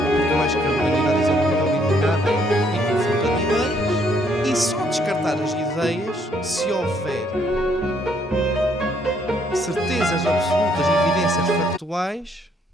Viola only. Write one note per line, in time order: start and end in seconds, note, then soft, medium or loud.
0.05 0.29 G#4 medium
0.30 0.38 A#4 medium
0.54 0.81 G#4 medium
0.80 1.77 D#4 medium
1.89 1.94 G4 medium
2.01 2.09 G#4 medium
2.26 2.34 A#4 medium
2.50 2.58 G#4 medium
2.88 3.02 F#4 medium
3.00 3.24 G#4 medium
3.24 3.32 A#4 medium
3.49 3.57 G#4 medium
3.88 3.93 F4 medium
4.00 4.25 F#4 soft
4.26 4.52 G#4 medium
4.52 4.60 F4 medium
4.78 5.55 D#4 soft
5.81 5.89 F4 soft
6.07 6.15 G#4 soft
6.32 6.40 A#4 soft
6.57 6.82 C5 medium
6.82 6.90 A#4 medium
7.08 7.16 G#4 medium
7.32 7.40 F#4 medium
7.39 7.48 F4 soft
7.47 7.81 F#4 medium
7.82 7.90 F#4 medium
8.06 8.14 A#4 medium
8.31 8.54 C5 medium
8.55 8.63 D#5 medium
8.80 8.88 C#5 medium
9.05 9.13 C5 medium
9.28 9.36 A#4 medium
9.51 9.59 F#4 medium
9.76 9.84 G#4 medium
10.00 10.08 F5 medium
10.25 10.33 D#5 medium
10.50 10.58 D#5 medium
10.75 11.22 D5 medium
11.23 11.31 D5 medium
11.48 11.56 G#4 medium
11.72 11.78 F#4 medium